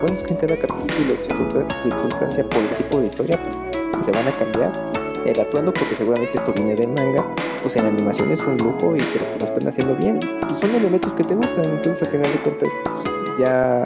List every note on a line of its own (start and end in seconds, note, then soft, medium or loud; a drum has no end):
0.00 1.26 D3 medium
0.00 0.10 A3 medium
0.00 0.08 F#4 medium
0.00 0.48 C#5 loud
0.06 1.28 F#3 medium
0.06 1.21 G#3 medium
0.06 1.29 G#3 medium
0.06 1.21 D4 medium
0.06 1.21 E4 medium
0.06 13.53 E4 medium
0.06 1.22 F#4 medium
0.06 1.22 B4 medium
0.06 kick loud
0.06 closed hi-hat medium
0.28 closed hi-hat soft
0.48 1.29 B4 loud
0.48 closed hi-hat medium
0.69 0.84 E1 loud
0.69 closed hi-hat soft
0.89 snare loud
0.89 closed hi-hat medium
1.10 closed hi-hat soft
1.27 1.70 A1 medium
1.27 3.30 C#3 medium
1.27 3.23 A3 medium
1.27 3.30 A3 medium
1.27 3.24 B3 medium
1.27 3.24 C#4 medium
1.27 3.24 E4 medium
1.27 3.31 G#4 medium
1.27 3.25 G#4 medium
1.27 1.69 B4 medium
1.27 closed hi-hat medium
1.50 closed hi-hat soft
1.70 1.85 C#2 loud
1.70 2.88 C#5 medium
1.70 kick loud
1.70 closed hi-hat medium
1.90 2.05 A1 medium
1.90 closed hi-hat soft
2.10 2.32 E1 medium
2.10 kick loud
2.10 closed hi-hat medium
2.30 2.45 A2 medium
2.30 closed hi-hat soft
2.52 snare loud
2.52 closed hi-hat medium
2.71 2.86 A2 medium
2.71 snare soft
2.71 closed hi-hat soft
2.91 3.06 A2 medium
2.91 closed hi-hat medium
3.12 closed hi-hat soft
3.31 3.47 D2 medium
3.31 7.74 D3 medium
3.31 4.93 F#3 medium
3.31 4.86 A3 medium
3.31 4.86 D4 medium
3.31 4.86 E4 medium
3.31 4.87 F#4 medium
3.31 3.74 F#4 loud
3.31 6.53 C#5 medium
3.31 4.87 C#5 medium
3.31 kick loud
3.31 closed hi-hat medium
3.53 closed hi-hat soft
3.73 4.15 E4 medium
3.73 closed hi-hat medium
3.93 4.08 A1 loud
3.93 closed hi-hat soft
4.13 4.97 C#5 loud
4.13 snare loud
4.13 closed hi-hat medium
4.34 closed hi-hat soft
4.54 4.94 A1 medium
4.54 kick loud
4.54 closed hi-hat medium
4.74 closed hi-hat soft
4.92 5.09 D2 medium
4.92 6.47 A3 medium
4.92 6.55 A3 medium
4.92 6.48 D4 medium
4.92 6.48 E4 medium
4.92 6.49 F#4 medium
4.92 5.76 A4 loud
4.92 6.49 C#5 medium
4.92 kick loud
4.92 closed hi-hat medium
5.15 5.44 D2 medium
5.15 closed hi-hat soft
5.35 closed hi-hat medium
5.55 5.70 F#2 medium
5.55 closed hi-hat soft
5.75 5.90 D2 medium
5.75 5.87 B4 loud
5.75 snare loud
5.75 closed hi-hat medium
5.96 closed hi-hat soft
6.16 6.76 C#5 loud
6.16 closed hi-hat medium
6.36 6.51 A1 loud
6.36 closed hi-hat soft
6.55 7.77 F#3 medium
6.55 7.69 G#3 medium
6.55 7.78 G#3 medium
6.55 7.70 D4 medium
6.55 7.70 E4 medium
6.55 7.70 F#4 medium
6.55 7.71 B4 medium
6.55 kick loud
6.55 closed hi-hat medium
6.76 6.98 B4 loud
6.76 closed hi-hat soft
6.97 7.78 B4 loud
6.97 closed hi-hat medium
7.17 7.32 E1 loud
7.17 closed hi-hat soft
7.38 snare loud
7.38 closed hi-hat medium
7.58 closed hi-hat soft
7.76 8.19 A1 medium
7.76 9.79 C#3 medium
7.76 9.72 A3 medium
7.76 9.79 A3 medium
7.76 9.72 B3 medium
7.76 9.73 C#4 medium
7.76 9.73 E4 medium
7.76 8.18 A4 medium
7.76 9.79 G#5 medium
7.76 closed hi-hat medium
7.98 closed hi-hat soft
8.18 8.34 C#2 loud
8.18 9.36 G#4 medium
8.18 kick loud
8.18 closed hi-hat medium
8.39 8.54 A1 medium
8.39 closed hi-hat soft
8.59 8.81 E1 medium
8.59 kick loud
8.59 closed hi-hat medium
8.79 8.94 A2 medium
8.79 closed hi-hat soft
8.99 snare loud
8.99 closed hi-hat medium
9.20 9.35 A2 medium
9.20 snare soft
9.20 closed hi-hat soft
9.40 9.55 A2 medium
9.40 closed hi-hat medium
9.61 closed hi-hat soft
9.79 9.96 D2 loud
9.79 13.53 D3 medium
9.79 11.42 F#3 medium
9.79 11.34 A3 medium
9.79 11.35 D4 medium
9.79 11.35 E4 medium
9.79 10.22 F#4 medium
9.79 11.35 F#4 medium
9.79 11.41 C#5 medium
9.79 11.36 C#5 medium
9.79 kick loud
9.79 closed hi-hat medium
10.02 closed hi-hat soft
10.22 11.47 E4 loud
10.22 closed hi-hat medium
10.42 10.57 A1 loud
10.42 closed hi-hat soft
10.62 snare loud
10.62 closed hi-hat medium
10.83 closed hi-hat soft
11.03 11.43 A1 medium
11.03 kick loud
11.03 closed hi-hat medium
11.23 closed hi-hat soft
11.42 11.58 D2 medium
11.42 12.96 A3 medium
11.42 13.04 A3 medium
11.42 12.97 D4 medium
11.42 12.97 E4 medium
11.42 12.98 F#4 medium
11.42 12.20 C#5 loud
11.42 13.04 C#5 medium
11.42 12.98 C#5 medium
11.42 kick loud
11.42 closed hi-hat medium
11.63 11.93 D2 medium
11.63 closed hi-hat soft
11.84 closed hi-hat medium
12.04 12.19 F#2 loud
12.04 closed hi-hat soft
12.24 12.39 D2 medium
12.24 12.64 A4 loud
12.24 snare loud
12.24 closed hi-hat medium
12.45 closed hi-hat soft
12.64 13.05 B4 loud
12.64 closed hi-hat medium
12.85 13.00 A1 medium
12.85 closed hi-hat soft
13.03 13.53 F#3 medium
13.03 13.53 G#3 medium
13.03 13.53 D4 medium
13.03 13.53 E4 medium
13.03 13.53 F#4 medium
13.03 13.53 G#4 loud
13.03 13.53 B4 medium
13.03 13.53 G#5 medium
13.03 kick loud
13.03 closed hi-hat medium
13.26 closed hi-hat soft
13.46 closed hi-hat medium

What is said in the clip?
bueno, es que en cada capítulo, circunsta- circunstancia por el tipo de historia, pues se van a cambiar el atuendo porque seguramente esto viene del manga pues en animación es un lujo y pero pues lo están haciendo bien y pues son elementos que te gustan. Entonces al final de cuentas pues ya